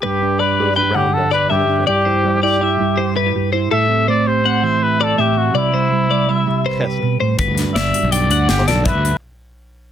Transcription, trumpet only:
\new Staff \with { instrumentName = "Trumpet" } { \time 5/4 \key g \major \tempo 4 = 163 g'4 b'4 b'8 g'8 a'8 b'8 g'4 | g'4. g'2 r4. | e''4 d''8 c''4. b'8 a'8 g'8 fis'8 | e'2. r2 |
r4 e''4 d''4 g'8 a'8 b'4 | }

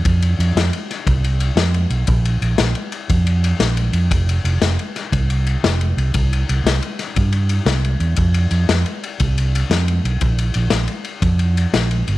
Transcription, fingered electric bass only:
\new Staff \with { instrumentName = "Fingered electric bass" } { \clef bass \time 12/8 \key f \dorian \tempo 4. = 118 f,4 f,8 f,8 r4 c,4. f,4 b,,8 | bes,,4 bes,,8 bes,,8 r4 f,4. bes,,4 f,8 | f,,4 f,,8 f,,8 r4 c,4. f,,4 c,8 | c,4 c,8 c,8 r4 g,4. c,4 e,8 |
f,4 f,8 f,8 r4 c,4. f,4 b,,8 | bes,,4 bes,,8 bes,,8 r4 f,4. bes,,4 g,,8 | }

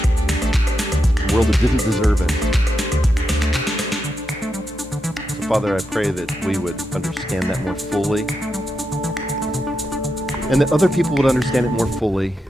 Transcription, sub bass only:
\new Staff \with { instrumentName = "Sub bass" } { \clef bass \time 4/4 \key c \mixolydian \tempo 4 = 120 d,8. a,,16 r8. d,8. d,8. d,16 r8 | d,8. a,,16 r8. d,8. d,8 r4 | r1 | r1 |
r1 | r1 | }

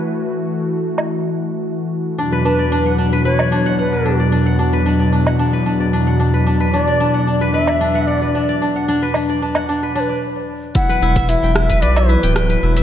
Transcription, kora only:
\new Staff \with { instrumentName = "Kora" } { \time 4/4 \key b \minor \tempo 4 = 112 r1 | d'16 b'16 d'16 d''16 d'16 fis''16 d'16 b'16 b'16 d''16 d'16 fis''16 fis''16 b'16 d'16 d''16 | d'16 fis''16 d'16 b'16 d'16 d''16 d'16 fis''16 d'16 b'16 d'16 d''16 d'16 fis''16 d'16 b'16 | d'16 b'16 d'16 d''16 d'16 fis''16 d'16 b'16 b'16 d''16 d'16 fis''16 fis''16 b'16 d'16 d''16 |
d'16 fis''16 d'16 b'16 d'16 d''16 d'16 fis''16 d'16 b'16 d'16 d''16 r4 | e'16 b'16 e'16 e''16 e'16 g''16 e'16 b'16 b'16 e''16 e'16 g''16 g''16 b'16 e'16 e''16 | }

